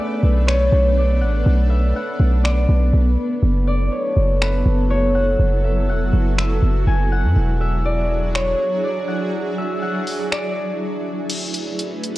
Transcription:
0.00 3.39 A3 medium
0.00 7.32 B3 medium
0.00 3.39 D4 medium
0.00 3.39 B4 medium
0.00 0.53 D5 medium
0.00 1.46 E5 medium
0.00 0.86 F#5 medium
0.00 0.50 G#5 medium
0.23 0.70 B1 loud
0.47 1.03 C#5 medium
0.47 finger snap loud
0.72 1.23 B1 loud
0.97 2.44 D5 medium
1.21 1.45 A1 loud
1.21 1.96 F#5 medium
1.46 1.93 B1 loud
1.70 3.42 E5 medium
1.96 3.57 F#5 medium
2.20 2.67 B1 loud
2.44 3.67 D5 medium
2.44 finger snap loud
2.69 2.93 B1 loud
2.94 3.17 B1 loud
3.43 3.90 F#1 loud
3.43 7.32 F#3 medium
3.43 11.26 E4 medium
3.43 7.32 A4 medium
3.67 3.98 D5 medium
3.92 4.90 C#5 medium
4.17 4.64 F#1 loud
4.41 6.46 B4 medium
4.41 finger snap loud
4.66 5.37 F#1 loud
4.90 6.82 C#5 medium
5.15 5.89 F#5 medium
5.39 5.90 F#1 loud
5.64 6.38 E5 medium
5.89 6.02 E1 loud
5.89 7.11 F#5 medium
6.01 6.13 F#1 loud
6.13 6.61 F#1 medium
6.38 7.60 E5 medium
6.38 finger snap loud
6.62 6.86 F#1 loud
6.87 7.25 F#1 loud
6.87 8.37 G#5 medium
7.12 8.73 F#5 medium
7.24 7.36 F#2 loud
7.36 8.55 E1 loud
7.36 11.26 F#3 medium
7.36 11.26 D4 medium
7.36 11.26 G#4 loud
7.61 9.33 E5 medium
7.85 8.41 D5 medium
8.35 8.90 C#5 medium
8.35 finger snap loud
8.84 10.31 D5 medium
9.08 9.82 F#5 medium
9.58 11.30 E5 medium
9.82 11.43 F#5 medium
10.07 open hi-hat soft
10.31 12.16 D5 medium
10.31 finger snap loud
11.30 12.18 A3 medium
11.30 12.18 C#4 medium
11.30 12.18 G#4 medium
11.30 12.18 B4 loud
11.30 closed hi-hat medium
11.30 crash medium
11.54 closed hi-hat medium
11.79 closed hi-hat medium
12.04 closed hi-hat medium

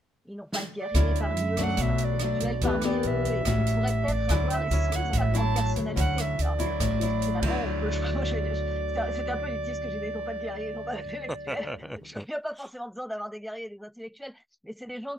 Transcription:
0.52 snare soft
0.79 1.22 D5 medium
0.94 1.37 D2 medium
0.94 1.76 D3 soft
0.94 1.36 F#3 soft
0.94 1.36 C#4 soft
0.94 1.37 E4 medium
0.94 kick medium
0.94 cross-stick medium
0.94 closed hi-hat medium
1.15 closed hi-hat soft
1.21 1.65 E5 medium
1.37 1.76 F#2 medium
1.37 closed hi-hat soft
1.57 2.17 F#3 medium
1.57 2.17 A3 medium
1.57 2.18 D4 medium
1.57 kick soft
1.57 cross-stick medium
1.57 closed hi-hat soft
1.63 1.83 F#5 medium
1.77 2.37 B1 medium
1.77 2.61 B2 medium
1.77 kick medium
1.77 closed hi-hat medium
1.82 2.06 E5 medium
1.98 closed hi-hat soft
2.04 2.64 D5 medium
2.19 2.49 F#3 medium
2.19 2.49 A3 medium
2.19 2.49 D4 soft
2.19 cross-stick medium
2.19 closed hi-hat soft
2.40 2.60 B1 medium
2.40 kick soft
2.40 closed hi-hat soft
2.61 3.05 E2 medium
2.61 3.44 E3 medium
2.61 2.75 B3 medium
2.61 2.75 D4 soft
2.61 2.76 G4 medium
2.61 2.83 B4 medium
2.61 kick medium
2.61 closed hi-hat medium
2.81 3.43 B3 medium
2.81 3.43 D4 medium
2.81 3.43 G4 medium
2.81 cross-stick medium
2.81 closed hi-hat soft
2.87 3.09 D5 medium
3.03 3.43 B1 medium
3.03 closed hi-hat soft
3.07 4.14 E5 medium
3.25 kick soft
3.25 closed hi-hat soft
3.45 4.04 A1 medium
3.45 4.28 A2 medium
3.45 4.02 G3 soft
3.45 4.02 C#4 medium
3.45 4.03 F#4 medium
3.45 kick medium
3.45 cross-stick medium
3.45 closed hi-hat medium
3.66 closed hi-hat soft
3.87 closed hi-hat soft
4.08 4.28 A1 medium
4.08 kick soft
4.08 closed hi-hat soft
4.12 4.55 D5 loud
4.29 4.68 D2 medium
4.29 5.11 D3 medium
4.29 4.57 F#3 medium
4.29 4.57 C#4 medium
4.29 4.57 E4 medium
4.29 kick medium
4.29 cross-stick medium
4.29 closed hi-hat medium
4.50 4.97 E5 medium
4.50 closed hi-hat soft
4.71 5.10 D2 medium
4.71 5.31 F#3 medium
4.71 5.31 C#4 medium
4.71 5.31 E4 medium
4.71 closed hi-hat soft
4.92 5.19 F#5 medium
4.92 kick soft
4.92 cross-stick medium
4.92 closed hi-hat soft
5.13 5.72 A1 medium
5.13 5.95 A2 medium
5.13 kick medium
5.13 closed hi-hat medium
5.17 5.38 E5 medium
5.34 5.93 F#3 medium
5.34 5.94 C#4 medium
5.34 5.94 E4 medium
5.34 5.71 A5 loud
5.34 closed hi-hat soft
5.56 cross-stick medium
5.56 closed hi-hat soft
5.76 5.95 D2 medium
5.76 kick soft
5.76 closed hi-hat soft
5.96 6.36 D2 medium
5.96 6.78 D3 soft
5.96 6.38 F#3 soft
5.96 6.38 C#4 soft
5.96 6.38 E4 medium
5.96 6.22 F#5 medium
5.96 kick medium
5.96 closed hi-hat medium
6.18 6.43 E5 medium
6.18 cross-stick medium
6.18 closed hi-hat soft
6.39 6.78 D2 medium
6.39 7.45 D5 medium
6.39 closed hi-hat soft
6.59 6.98 F#3 medium
6.59 6.98 E4 medium
6.59 kick soft
6.59 closed hi-hat soft
6.80 7.39 A1 medium
6.80 7.43 A2 medium
6.80 kick medium
6.80 cross-stick medium
6.80 closed hi-hat medium
7.01 7.40 F#3 medium
7.01 7.40 E4 medium
7.01 closed hi-hat soft
7.22 closed hi-hat soft
7.42 12.07 D2 medium
7.42 12.11 D3 medium
7.42 12.13 F#3 medium
7.42 7.49 E5 medium
7.42 kick medium
7.42 crash medium
7.48 12.17 E4 medium
7.48 11.73 D5 medium

